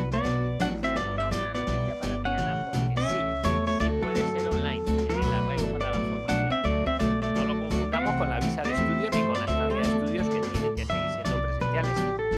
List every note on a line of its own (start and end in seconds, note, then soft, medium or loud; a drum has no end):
0.00 0.24 C2 loud
0.11 0.58 B3 medium
0.11 0.62 D5 medium
0.11 snare soft
0.23 0.59 B1 medium
0.23 0.46 B2 medium
0.23 0.46 F#3 medium
0.23 0.46 B3 medium
0.23 0.46 D4 medium
0.23 0.46 F#4 medium
0.23 brush sweep medium
0.23 snare medium
0.59 0.95 A1 loud
0.59 0.71 B2 medium
0.59 0.72 F#3 medium
0.59 0.72 B3 medium
0.59 0.67 D4 medium
0.59 0.72 D4 medium
0.59 0.72 F#4 medium
0.59 0.68 F#5 loud
0.59 snare medium
0.59 hi-hat pedal medium
0.83 0.96 C4 medium
0.83 0.95 E5 loud
0.83 snare soft
0.95 1.30 G1 medium
0.95 1.17 G3 soft
0.95 1.18 B3 medium
0.95 1.20 B3 medium
0.95 1.18 E4 medium
0.95 1.18 G4 medium
0.95 1.18 D5 loud
0.95 brush sweep soft
0.95 snare soft
1.18 1.33 C4 medium
1.18 1.31 E5 medium
1.31 1.66 A1 medium
1.31 1.43 G3 medium
1.31 1.43 B3 medium
1.31 1.54 B3 medium
1.31 1.43 E4 medium
1.31 1.43 G4 medium
1.31 1.53 D5 medium
1.31 snare medium
1.31 hi-hat pedal medium
1.54 2.21 B3 medium
1.54 2.21 D5 medium
1.54 snare soft
1.67 1.88 B1 medium
1.67 1.89 G3 medium
1.67 1.89 B3 medium
1.67 1.89 E4 medium
1.67 1.89 G4 medium
1.67 brush sweep medium
1.67 snare medium
1.90 muted upright bass stroke soft
2.02 2.37 G1 medium
2.02 2.14 G3 medium
2.02 2.14 B3 medium
2.02 2.14 E4 medium
2.02 2.14 G4 medium
2.02 snare medium
2.02 hi-hat pedal medium
2.25 2.92 C#4 medium
2.25 2.97 F#5 loud
2.37 2.59 A1 medium
2.37 2.60 C#3 medium
2.37 2.60 E3 medium
2.37 2.60 A3 medium
2.37 2.60 C#4 medium
2.37 2.60 G4 medium
2.37 brush sweep soft
2.37 snare soft
2.60 muted upright bass stroke soft
2.73 3.08 B1 loud
2.73 2.85 C#3 medium
2.73 2.85 E3 medium
2.73 2.85 A3 medium
2.73 2.85 C#4 medium
2.73 2.85 G4 medium
2.73 snare medium
2.73 hi-hat pedal medium
2.96 3.41 C#4 medium
2.96 3.46 E5 loud
2.96 snare soft
3.08 3.43 C#2 medium
3.08 3.30 C#3 medium
3.08 3.31 E3 medium
3.08 3.31 A3 medium
3.08 3.31 C#4 medium
3.08 3.31 G4 medium
3.08 brush sweep medium
3.08 snare medium
3.43 3.79 E2 medium
3.43 3.55 C#3 medium
3.43 3.56 E3 medium
3.43 3.56 A3 medium
3.43 3.66 A3 medium
3.43 3.56 C#4 medium
3.43 3.56 G4 medium
3.43 3.66 C#5 loud
3.43 snare medium
3.43 hi-hat pedal medium
3.66 3.79 A3 medium
3.66 3.79 C#5 medium
3.66 snare soft
3.79 4.01 D2 medium
3.79 4.02 D3 medium
3.79 4.02 A3 medium
3.79 3.86 A3 medium
3.79 4.02 C4 medium
3.79 4.02 F#4 medium
3.79 4.02 A4 medium
3.79 3.86 D5 loud
3.79 brush sweep soft
3.79 snare soft
4.02 5.05 F#3 medium
4.02 5.12 A4 medium
4.02 muted upright bass stroke soft
4.15 4.50 F#2 medium
4.15 4.27 D3 medium
4.15 4.27 A3 medium
4.15 4.27 C4 medium
4.15 4.27 F#4 medium
4.15 4.28 A4 medium
4.15 snare medium
4.15 hi-hat pedal medium
4.38 snare soft
4.51 4.86 E2 medium
4.51 4.73 D3 medium
4.51 4.73 A3 medium
4.51 4.73 C4 medium
4.51 4.73 F#4 medium
4.51 4.73 A4 medium
4.51 brush sweep medium
4.51 snare medium
4.86 5.21 D2 medium
4.86 4.98 D3 medium
4.86 4.98 A3 medium
4.86 4.98 C4 medium
4.86 4.99 F#4 medium
4.86 4.99 A4 medium
4.86 hi-hat pedal medium
4.98 snare medium
5.09 5.59 F#3 medium
5.09 5.63 B4 loud
5.09 snare medium
5.21 5.56 B1 medium
5.21 5.43 B2 medium
5.21 5.44 F#3 medium
5.21 5.44 A3 medium
5.21 5.44 D4 soft
5.21 5.44 F#4 medium
5.21 brush sweep soft
5.21 kick medium
5.21 snare soft
5.21 crash medium
5.57 5.92 G1 loud
5.57 5.69 B2 medium
5.57 5.76 E3 medium
5.57 5.69 F#3 medium
5.57 5.69 A3 medium
5.57 5.69 D4 medium
5.57 5.70 F#4 medium
5.57 snare medium
5.57 hi-hat pedal medium
5.63 5.83 A4 loud
5.80 6.26 B3 medium
5.80 6.30 D5 medium
5.80 snare soft
5.93 6.28 A1 medium
5.93 6.15 B2 medium
5.93 6.15 F#3 medium
5.93 6.15 A3 medium
5.93 6.15 D4 medium
5.93 6.15 F#4 medium
5.93 brush sweep medium
5.93 snare soft
6.28 6.50 B1 medium
6.28 6.40 B2 medium
6.28 6.40 F#3 medium
6.28 6.40 A3 medium
6.28 6.49 D4 medium
6.28 6.41 D4 medium
6.28 6.41 F#4 medium
6.28 6.51 F#5 loud
6.28 snare medium
6.28 hi-hat pedal medium
6.50 6.63 C4 medium
6.50 6.65 E5 loud
6.50 muted upright bass stroke soft
6.63 6.85 D2 medium
6.63 6.85 D3 medium
6.63 6.86 F#3 medium
6.63 6.85 A3 medium
6.63 6.86 A3 medium
6.63 6.86 D4 medium
6.63 6.86 F#4 medium
6.63 6.87 D5 loud
6.63 brush sweep soft
6.63 snare soft
6.86 6.98 C4 medium
6.86 6.99 E5 medium
6.86 muted upright bass stroke soft
6.86 kick medium
6.99 7.34 B1 medium
6.99 7.11 D3 medium
6.99 7.11 F#3 medium
6.99 7.21 A3 medium
6.99 7.11 A3 medium
6.99 7.11 D4 medium
6.99 7.12 F#4 medium
6.99 7.21 D5 medium
6.99 snare medium
6.99 hi-hat pedal soft
7.22 7.89 A3 medium
7.22 7.95 D5 medium
7.22 snare soft
7.35 7.70 A1 medium
7.35 7.57 D3 medium
7.35 7.57 F#3 medium
7.35 7.57 A3 medium
7.35 7.57 D4 medium
7.35 7.57 F#4 medium
7.35 brush sweep soft
7.35 snare medium
7.70 8.05 D2 loud
7.70 7.82 D3 medium
7.70 7.82 F#3 medium
7.70 7.82 A3 medium
7.70 7.82 D4 medium
7.70 7.82 F#4 medium
7.70 snare medium
7.70 hi-hat pedal medium
7.93 8.60 C4 medium
7.93 8.65 F#5 loud
8.05 8.41 C2 medium
8.05 8.27 C3 medium
8.05 8.28 E3 medium
8.05 8.28 A3 medium
8.05 8.28 E4 medium
8.05 8.28 G4 medium
8.05 brush sweep soft
8.05 snare soft
8.41 8.76 D2 medium
8.41 8.53 C3 medium
8.41 8.53 E3 medium
8.41 8.53 A3 medium
8.41 8.53 E4 medium
8.41 8.53 G4 medium
8.41 snare medium
8.41 hi-hat pedal medium
8.64 9.09 C4 medium
8.64 9.10 E5 medium
8.64 snare soft
8.76 9.11 E2 medium
8.76 8.99 C3 medium
8.76 8.99 E3 medium
8.76 8.99 A3 medium
8.76 8.99 E4 medium
8.76 8.99 G4 medium
8.76 brush sweep medium
8.76 snare medium
9.12 9.47 G2 medium
9.12 9.24 C3 medium
9.12 9.24 E3 medium
9.12 9.35 A3 medium
9.12 9.24 A3 medium
9.12 9.24 E4 medium
9.12 9.25 G4 medium
9.12 9.36 C5 medium
9.12 snare medium
9.12 hi-hat pedal medium
9.35 9.47 B3 medium
9.35 9.47 D5 medium
9.35 snare soft
9.47 9.82 D2 medium
9.47 9.70 D3 medium
9.47 9.70 A3 medium
9.47 9.69 C4 medium
9.47 9.70 C4 medium
9.47 9.70 F#4 medium
9.47 9.70 A4 medium
9.47 9.70 E5 loud
9.47 brush sweep soft
9.47 snare soft
9.70 10.73 A3 medium
9.70 10.73 D5 medium
9.83 10.18 E2 loud
9.83 9.95 D3 medium
9.83 9.95 A3 medium
9.83 9.95 C4 medium
9.83 9.95 F#4 medium
9.83 9.95 A4 loud
9.83 snare medium
9.83 hi-hat pedal medium
10.06 snare soft
10.18 10.53 F#2 medium
10.18 10.40 D3 medium
10.18 10.40 A3 medium
10.18 10.40 C4 medium
10.18 10.41 F#4 medium
10.18 10.41 A4 medium
10.31 snare medium
10.42 snare medium
10.54 10.89 A2 medium
10.54 10.66 D3 medium
10.54 10.66 A3 medium
10.54 10.66 C4 medium
10.54 10.66 F#4 medium
10.54 10.66 A4 medium
10.54 snare medium
10.54 hi-hat pedal medium
10.77 kick medium
10.77 crash medium
10.89 11.24 G2 medium
10.89 11.12 D3 medium
10.89 11.12 F#3 medium
10.89 11.12 B3 medium
10.89 11.12 D4 medium
10.89 11.12 G4 medium
10.89 11.24 E5 loud
10.89 brush sweep medium
10.89 snare soft
11.25 11.60 C2 medium
11.25 11.37 D3 medium
11.25 11.37 F#3 medium
11.25 11.37 B3 medium
11.25 11.37 D4 medium
11.25 11.38 G4 medium
11.25 11.58 D5 medium
11.25 snare medium
11.25 hi-hat pedal medium
11.60 11.95 B1 medium
11.60 11.82 D3 medium
11.60 11.82 F#3 medium
11.60 11.83 B3 medium
11.60 11.83 D4 medium
11.60 11.83 G4 medium
11.60 11.82 B4 medium
11.60 brush sweep soft
11.60 snare soft
11.83 12.18 G4 medium
11.83 snare medium
11.96 12.31 A1 medium
11.96 12.08 D3 medium
11.96 12.08 F#3 medium
11.96 12.08 B3 medium
11.96 12.08 D4 medium
11.96 12.08 G4 medium
11.96 snare medium
11.96 hi-hat pedal medium
12.19 12.37 A4 medium
12.31 12.37 G1 medium
12.31 12.37 G3 medium
12.31 12.37 C4 medium
12.31 12.37 E4 medium
12.31 12.37 A4 medium
12.31 brush sweep soft
12.31 snare soft